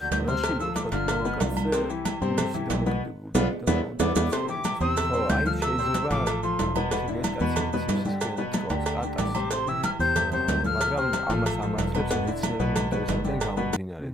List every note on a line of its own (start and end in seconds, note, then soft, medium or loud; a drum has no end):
0.00 0.22 D3 medium
0.00 0.22 D4 medium
0.00 0.22 F#4 medium
0.00 0.11 G6 loud
0.11 0.87 D2 loud
0.11 0.18 G6 medium
0.11 cowbell medium
0.11 high conga medium
0.11 low timbale medium
0.11 low agogo medium
0.11 maracas medium
0.27 0.54 C3 medium
0.27 0.54 C4 medium
0.27 0.54 C5 medium
0.27 0.58 F6 loud
0.27 high conga medium
0.27 maracas soft
0.44 cowbell loud
0.44 low agogo loud
0.44 maracas medium
0.60 0.87 F3 medium
0.60 0.87 F4 medium
0.60 0.87 A4 medium
0.60 0.75 E6 medium
0.60 high conga soft
0.60 maracas soft
0.76 0.82 D6 medium
0.76 cowbell medium
0.76 high conga medium
0.76 low timbale medium
0.76 low agogo medium
0.76 maracas medium
0.92 1.37 G1 loud
0.92 1.19 D3 medium
0.92 1.19 D4 medium
0.92 1.19 F4 medium
0.92 1.37 F6 medium
0.92 cowbell medium
0.92 high conga soft
0.92 low agogo medium
0.92 maracas soft
1.08 cowbell loud
1.08 high conga soft
1.08 low agogo loud
1.08 maracas medium
1.25 1.38 B2 medium
1.25 1.38 B3 medium
1.25 1.38 B4 medium
1.25 high conga soft
1.25 maracas soft
1.40 2.16 C2 medium
1.40 1.67 D3 medium
1.40 1.68 D4 medium
1.40 1.68 F4 medium
1.40 cowbell medium
1.40 high conga medium
1.40 low timbale medium
1.40 low agogo medium
1.40 maracas medium
1.57 high conga medium
1.57 low agogo loud
1.57 maracas soft
1.72 1.86 C3 medium
1.72 1.86 C4 medium
1.72 1.87 C5 medium
1.72 cowbell loud
1.72 low agogo medium
1.72 maracas medium
1.89 2.16 E3 medium
1.89 2.16 E4 medium
1.89 2.16 G4 medium
1.89 high conga soft
1.89 maracas soft
2.05 cowbell medium
2.05 high conga loud
2.05 low timbale medium
2.05 low agogo loud
2.05 maracas medium
2.22 2.67 G2 loud
2.22 2.48 C3 loud
2.22 2.48 C4 loud
2.22 2.49 C5 medium
2.22 high conga soft
2.22 maracas soft
2.38 cowbell loud
2.38 high conga soft
2.38 low conga medium
2.38 low agogo loud
2.38 maracas medium
2.54 2.81 E3 medium
2.54 2.81 E4 medium
2.54 2.81 G4 medium
2.54 high conga soft
2.54 low conga medium
2.54 maracas soft
2.70 3.00 B1 medium
2.70 cowbell medium
2.70 high conga medium
2.70 low timbale medium
2.70 low agogo medium
2.70 maracas medium
2.86 3.00 B2 medium
2.86 3.00 B3 medium
2.86 3.00 B4 medium
2.86 high conga medium
2.86 maracas soft
3.35 3.47 B1 loud
3.35 3.45 B3 loud
3.35 3.45 D4 loud
3.35 3.45 F4 loud
3.35 cowbell loud
3.35 high conga loud
3.35 high timbale loud
3.35 maracas loud
3.67 3.79 E2 loud
3.67 3.78 B3 loud
3.67 3.78 D4 loud
3.67 3.78 E4 loud
3.67 cowbell medium
3.67 high conga medium
3.67 high timbale loud
3.67 maracas loud
3.99 4.12 E2 loud
3.99 4.10 B3 loud
3.99 4.10 D4 loud
3.99 4.10 E4 loud
3.99 4.34 D6 medium
3.99 cowbell loud
3.99 high conga medium
3.99 high timbale loud
3.99 maracas loud
4.16 4.28 E2 medium
4.16 4.26 B3 medium
4.16 4.26 D4 medium
4.16 4.26 E4 medium
4.16 cowbell loud
4.16 high conga loud
4.16 high timbale medium
4.16 maracas loud
4.32 4.45 C3 medium
4.32 4.46 C4 medium
4.32 4.46 C5 medium
4.32 4.49 C6 medium
4.32 cowbell loud
4.32 low agogo medium
4.32 maracas medium
4.48 4.75 E3 medium
4.48 4.75 E4 medium
4.48 4.75 G4 medium
4.48 4.79 D6 loud
4.48 high conga soft
4.48 maracas soft
4.64 cowbell medium
4.64 high conga loud
4.64 low timbale medium
4.64 low agogo loud
4.64 maracas medium
4.80 5.26 E2 loud
4.80 5.07 C3 medium
4.80 5.08 C4 loud
4.80 5.08 C5 medium
4.80 5.31 E6 loud
4.80 high conga soft
4.80 maracas soft
4.97 cowbell loud
4.97 high conga soft
4.97 low conga medium
4.97 low agogo loud
4.97 maracas medium
5.13 5.40 C3 medium
5.13 5.40 C4 medium
5.13 5.40 C5 medium
5.13 high conga soft
5.13 maracas soft
5.29 6.05 D2 medium
5.29 5.46 G6 loud
5.29 cowbell medium
5.29 high conga medium
5.29 low timbale medium
5.29 low agogo medium
5.29 maracas medium
5.46 5.72 F3 medium
5.46 5.73 F4 medium
5.46 5.73 A4 medium
5.46 5.52 F6 loud
5.46 high conga medium
5.46 maracas soft
5.62 6.08 E6 loud
5.62 cowbell loud
5.62 low agogo loud
5.62 maracas medium
5.78 6.05 C3 medium
5.78 6.05 C4 medium
5.78 6.05 C5 medium
5.78 high conga soft
5.78 maracas soft
5.94 cowbell medium
5.94 high conga medium
5.94 low timbale medium
5.94 low agogo medium
5.94 maracas medium
6.11 6.56 A1 loud
6.11 6.37 F3 medium
6.11 6.38 F4 medium
6.11 6.38 A4 medium
6.11 6.41 D6 medium
6.11 cowbell medium
6.11 high conga soft
6.11 low agogo medium
6.11 maracas soft
6.26 cowbell loud
6.26 high conga soft
6.26 low agogo loud
6.26 maracas medium
6.43 6.70 F3 medium
6.43 6.70 F4 medium
6.43 6.70 A4 medium
6.43 6.74 C6 medium
6.43 high conga soft
6.43 maracas soft
6.59 7.35 E1 medium
6.59 cowbell medium
6.59 high conga medium
6.59 low timbale medium
6.59 low agogo medium
6.59 maracas medium
6.75 6.89 B2 medium
6.75 6.89 B3 medium
6.75 6.89 B4 medium
6.75 high conga medium
6.75 low agogo loud
6.75 maracas soft
6.91 7.05 B2 medium
6.91 7.05 B3 medium
6.91 7.05 B4 medium
6.91 cowbell loud
6.91 low agogo medium
6.91 maracas medium
7.08 7.35 D3 medium
7.08 7.35 D4 medium
7.08 7.35 E4 medium
7.08 high conga soft
7.08 maracas soft
7.24 cowbell medium
7.24 high conga loud
7.24 low timbale medium
7.24 low agogo loud
7.24 maracas medium
7.40 7.86 E2 medium
7.40 7.67 B2 loud
7.40 7.67 B3 medium
7.40 7.68 B4 loud
7.40 maracas soft
7.56 cowbell loud
7.56 high conga soft
7.56 low conga medium
7.56 low agogo loud
7.56 maracas medium
7.73 8.00 B2 medium
7.73 8.00 B3 medium
7.73 8.00 B4 medium
7.73 high conga soft
7.73 low conga medium
7.73 maracas soft
7.89 8.64 G2 medium
7.89 cowbell medium
7.89 high conga medium
7.89 low timbale medium
7.89 low agogo medium
7.89 maracas medium
8.05 8.32 D3 medium
8.05 8.32 D4 medium
8.05 8.32 G4 medium
8.05 high conga medium
8.05 maracas soft
8.21 cowbell loud
8.21 high conga soft
8.21 low agogo loud
8.21 maracas medium
8.37 8.64 B2 medium
8.37 8.64 B3 medium
8.37 8.65 B4 medium
8.37 high conga soft
8.37 maracas soft
8.53 cowbell medium
8.53 high conga loud
8.53 low timbale medium
8.53 low agogo medium
8.53 maracas medium
8.70 9.15 D2 medium
8.70 8.97 D3 medium
8.70 8.97 D4 medium
8.70 8.97 G4 medium
8.70 cowbell medium
8.70 high conga soft
8.70 low agogo medium
8.70 maracas soft
8.86 cowbell loud
8.86 high conga soft
8.86 low agogo loud
8.86 maracas medium
9.03 9.29 D3 medium
9.03 9.30 D4 medium
9.03 9.30 G4 medium
9.03 high conga soft
9.03 maracas soft
9.18 9.94 A1 medium
9.18 9.49 D6 medium
9.18 cowbell medium
9.18 high conga medium
9.18 low timbale medium
9.18 low agogo medium
9.18 maracas medium
9.35 9.48 C3 medium
9.35 9.48 C4 medium
9.35 9.49 C5 medium
9.35 high conga medium
9.35 low agogo loud
9.35 maracas soft
9.51 9.65 C3 medium
9.51 9.65 C4 medium
9.51 9.65 C5 medium
9.51 9.70 C6 loud
9.51 cowbell loud
9.51 low agogo medium
9.51 maracas medium
9.67 9.94 E3 medium
9.67 9.94 E4 medium
9.67 9.94 G4 medium
9.67 9.84 E6 loud
9.67 high conga soft
9.67 maracas soft
9.83 9.91 F6 loud
9.83 cowbell medium
9.83 high conga medium
9.83 low timbale medium
9.83 low agogo loud
9.83 maracas medium
9.99 10.45 E2 loud
9.99 10.26 C3 loud
9.99 10.27 C4 medium
9.99 10.27 C5 medium
9.99 10.30 G6 loud
9.99 high conga soft
9.99 maracas soft
10.16 cowbell loud
10.16 high conga soft
10.16 low conga medium
10.16 low agogo loud
10.16 maracas medium
10.32 10.59 C3 medium
10.32 10.59 C4 medium
10.32 10.60 C5 medium
10.32 10.63 G6 loud
10.32 high conga soft
10.32 low conga medium
10.32 maracas soft
10.48 11.24 D2 medium
10.48 cowbell medium
10.48 high conga medium
10.48 low timbale medium
10.48 low agogo medium
10.48 maracas medium
10.64 10.91 F3 medium
10.64 10.92 F4 medium
10.64 10.92 A4 medium
10.64 10.95 F6 loud
10.64 high conga medium
10.64 maracas soft
10.81 cowbell loud
10.81 low agogo loud
10.81 maracas medium
10.97 11.24 C3 medium
10.97 11.24 C4 medium
10.97 11.24 C5 medium
10.97 11.43 F6 loud
10.97 high conga soft
10.97 maracas soft
11.13 cowbell medium
11.13 high conga medium
11.13 low timbale medium
11.13 low agogo medium
11.13 maracas medium
11.29 11.75 A1 loud
11.29 11.56 F3 medium
11.29 11.57 F4 medium
11.29 11.57 A4 medium
11.29 cowbell medium
11.29 low agogo medium
11.29 maracas soft
11.46 cowbell loud
11.46 high conga soft
11.46 low agogo loud
11.46 maracas medium
11.62 11.89 F3 medium
11.62 11.89 F4 medium
11.62 11.89 A4 medium
11.62 high conga soft
11.62 maracas soft
11.78 12.54 E1 loud
11.78 cowbell medium
11.78 high conga medium
11.78 low timbale medium
11.78 low agogo medium
11.78 maracas medium
11.95 12.08 B2 medium
11.95 12.08 B3 medium
11.95 12.09 B4 medium
11.95 high conga medium
11.95 low agogo loud
11.95 maracas soft
12.11 12.24 B2 medium
12.11 12.24 B3 medium
12.11 12.24 B4 medium
12.11 cowbell loud
12.11 low agogo medium
12.11 maracas medium
12.27 12.54 D3 medium
12.27 12.54 D4 medium
12.27 12.54 E4 medium
12.27 high conga soft
12.27 maracas soft
12.43 cowbell medium
12.43 high conga loud
12.43 low timbale medium
12.43 low agogo loud
12.43 maracas medium
12.60 13.05 B1 loud
12.60 12.86 B2 loud
12.60 12.86 B3 medium
12.60 12.86 B4 medium
12.60 maracas soft
12.76 cowbell loud
12.76 high conga soft
12.76 low conga medium
12.76 low agogo loud
12.76 maracas medium
12.92 13.18 B2 medium
12.92 13.19 B3 medium
12.92 13.19 B4 medium
12.92 high conga soft
12.92 low conga medium
12.92 maracas soft
13.08 13.76 G1 loud
13.08 cowbell medium
13.08 high conga medium
13.08 low timbale medium
13.08 low agogo medium
13.08 maracas medium
13.25 13.51 D3 medium
13.25 13.51 D4 medium
13.25 13.52 G4 medium
13.25 high conga medium
13.25 maracas soft
13.41 cowbell loud
13.41 high conga soft
13.41 low agogo loud
13.41 maracas medium
13.57 13.76 B2 medium
13.57 13.76 B3 medium
13.57 13.76 B4 medium
13.57 high conga soft
13.57 maracas soft
13.73 cowbell medium
13.73 high bongo medium
13.73 maracas medium